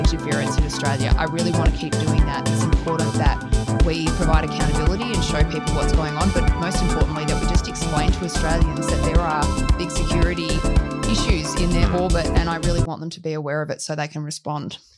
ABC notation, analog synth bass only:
X:1
M:4/4
L:1/16
Q:"Swing 16ths" 1/4=112
K:Ador
V:1 name="Analog synth bass" clef=bass
A,,, z A,, z A,,, z A,, A,, A,,, z A,, A,, A,,, z A,, A,, | A,,, z A,, z A,,, z A,, A,, A,,, A,, A,, A,, A,,, z E,,, E,,, | E,, z E,,, z E,, z E,,, E,,, E,, z E,,, E,,, E,, z E,,, E,,, | E,, z E,,, z E,, z E,,, E,,, E,, E,,, E,,, E,,, E,, z D,,, D,,, |
D,, z D,,, z D,, z D,,, D,,, D,, z D,,, D,,, D,, z D,,, D,,, | D,, z D,,, z D,, z D,,, D,,, D,, D,,, D,,, D,,, D,, z D,,, D,,, |]